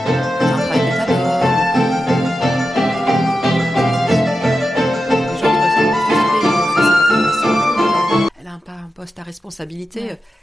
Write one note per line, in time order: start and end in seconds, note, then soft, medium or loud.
0.06 0.15 F1 medium
0.06 0.37 F2 medium
0.06 0.15 F2 medium
0.06 0.15 C4 medium
0.06 0.15 A4 medium
0.06 0.57 C5 loud
0.06 0.57 C5 medium
0.23 0.41 C5 medium
0.40 0.48 F1 medium
0.40 0.71 F2 medium
0.40 0.49 F2 medium
0.40 0.49 C4 medium
0.40 0.48 A4 medium
0.40 0.58 A4 medium
0.57 0.74 D5 medium
0.57 0.64 D5 medium
0.57 0.75 F5 medium
0.73 0.82 F1 medium
0.73 1.05 F2 medium
0.73 0.82 F2 medium
0.73 0.82 C4 medium
0.73 0.81 A4 medium
0.73 0.92 C5 medium
0.73 1.07 E5 loud
0.73 1.07 E5 medium
0.91 1.09 F4 medium
1.07 1.15 F1 medium
1.07 1.38 F2 medium
1.07 1.16 F2 medium
1.07 1.15 C4 medium
1.07 1.16 A4 medium
1.07 1.26 C5 medium
1.07 1.41 F5 loud
1.07 1.43 F5 medium
1.25 1.42 F5 medium
1.41 1.49 F1 medium
1.41 1.72 F2 medium
1.41 1.50 F2 loud
1.41 1.59 A3 medium
1.41 1.49 C4 medium
1.41 1.49 A4 medium
1.41 1.74 A5 loud
1.41 1.76 A5 loud
1.58 1.76 C5 medium
1.74 1.83 F1 medium
1.74 1.83 F2 medium
1.74 2.05 F2 medium
1.74 1.83 C4 medium
1.74 1.93 A4 medium
1.74 1.83 A4 medium
1.74 2.10 G5 medium
1.74 2.09 G5 loud
1.92 2.09 F5 medium
2.08 2.16 F1 medium
2.08 2.16 F2 medium
2.08 2.39 F2 medium
2.08 2.16 C4 medium
2.08 2.16 A4 medium
2.08 2.26 C5 medium
2.08 2.41 F5 medium
2.08 2.42 F5 loud
2.25 2.43 F4 medium
2.41 2.50 F1 medium
2.41 2.50 F2 medium
2.41 2.72 F2 medium
2.41 2.49 C4 medium
2.41 2.49 A4 medium
2.41 2.60 C5 medium
2.41 2.75 D5 medium
2.41 2.76 D5 loud
2.59 2.76 F5 medium
2.75 2.83 E1 medium
2.75 2.83 E2 medium
2.75 3.06 E2 medium
2.75 2.84 C4 medium
2.75 2.83 G4 medium
2.75 2.95 E5 medium
2.75 2.92 E5 loud
2.93 3.10 G4 medium
2.93 3.12 F5 loud
2.93 3.10 F5 medium
3.09 3.17 E1 medium
3.09 3.17 E2 medium
3.09 3.39 E2 medium
3.09 3.17 C4 medium
3.09 3.17 G4 medium
3.09 3.27 C5 medium
3.09 3.43 G5 loud
3.09 3.42 G5 loud
3.26 3.43 G4 medium
3.42 3.51 E1 medium
3.42 3.50 E2 medium
3.42 3.73 E2 medium
3.42 3.50 C4 medium
3.42 3.50 G4 medium
3.42 3.78 E5 medium
3.42 3.76 E5 loud
3.60 3.77 E4 medium
3.76 3.84 E1 medium
3.76 3.84 E2 medium
3.76 4.06 E2 medium
3.76 3.84 C4 medium
3.76 3.84 G4 medium
3.76 3.94 G4 medium
3.76 4.09 F5 loud
3.76 4.09 F5 medium
3.93 4.10 C5 medium
4.09 4.18 F1 medium
4.09 4.18 F2 loud
4.09 4.40 F2 medium
4.09 4.18 C4 medium
4.09 4.17 A4 medium
4.09 4.26 E5 loud
4.26 4.44 A4 medium
4.26 4.32 D5 medium
4.26 4.44 D5 loud
4.43 4.51 F1 medium
4.43 4.51 F2 medium
4.43 4.73 F2 medium
4.43 4.51 C4 medium
4.43 4.61 F4 medium
4.43 4.51 A4 medium
4.43 4.59 E5 loud
4.43 4.60 E5 loud
4.60 4.78 D5 loud
4.60 4.67 D5 loud
4.60 4.78 F5 medium
4.76 4.85 F1 medium
4.76 4.84 F2 medium
4.76 5.07 F2 medium
4.76 4.84 C4 medium
4.76 4.85 A4 medium
4.76 4.94 A4 medium
4.76 5.42 C5 loud
4.76 5.20 C5 medium
4.94 5.11 F4 medium
5.09 5.18 F1 medium
5.09 5.18 F2 medium
5.09 5.40 F2 medium
5.09 5.18 C4 medium
5.09 5.17 A4 medium
5.09 5.28 A4 medium
5.27 5.44 F5 medium
5.43 5.51 D2 medium
5.43 5.52 D2 medium
5.43 5.74 D2 medium
5.43 5.51 F4 medium
5.43 5.52 A4 medium
5.43 5.95 A5 loud
5.43 5.93 A5 loud
5.61 5.78 F4 medium
5.76 5.84 D2 medium
5.76 5.85 D2 medium
5.76 6.07 D2 medium
5.76 5.85 F4 medium
5.76 5.85 A4 medium
5.76 5.95 A4 medium
5.93 6.11 F4 medium
5.93 6.11 B5 loud
6.10 6.18 D2 medium
6.10 6.19 D2 medium
6.10 6.41 D2 medium
6.10 6.28 A3 medium
6.10 6.18 F4 medium
6.10 6.19 A4 medium
6.10 6.43 C6 loud
6.10 6.44 C6 loud
6.27 6.45 D4 medium
6.43 6.51 D2 medium
6.43 6.74 D2 medium
6.43 6.52 D2 medium
6.43 6.51 F4 medium
6.43 6.61 F4 medium
6.43 6.52 A4 medium
6.43 6.77 D6 loud
6.43 6.78 D6 loud
6.61 6.78 A4 medium
6.76 6.85 D2 medium
6.76 7.07 D2 medium
6.76 6.85 D2 medium
6.76 6.95 D4 medium
6.76 6.85 F4 medium
6.76 6.86 A4 medium
6.76 7.10 F6 loud
6.76 7.12 F6 loud
6.94 7.11 F4 medium
7.10 7.18 D2 medium
7.10 7.19 D2 medium
7.10 7.41 D2 medium
7.10 7.18 F4 medium
7.10 7.18 A4 medium
7.10 7.28 A4 medium
7.10 7.44 E6 loud
7.10 7.45 E6 loud
7.28 7.45 F4 medium
7.43 7.51 D2 medium
7.43 7.52 D2 loud
7.43 7.75 D2 medium
7.43 7.62 A3 medium
7.43 7.52 F4 medium
7.43 7.53 A4 medium
7.43 7.77 D6 loud
7.43 7.76 D6 loud
7.61 7.79 D4 medium
7.76 7.85 D2 medium
7.76 8.08 D2 medium
7.76 7.95 F4 medium
7.76 7.86 F4 medium
7.76 7.86 A4 medium
7.76 8.10 C6 loud
7.94 8.11 A4 medium
8.10 8.18 C#2 loud
8.10 8.19 C#2 medium
8.10 8.29 C#2 medium
8.10 8.19 E4 medium
8.10 8.19 A4 medium
8.10 8.28 C#6 loud
8.10 8.17 C#6 loud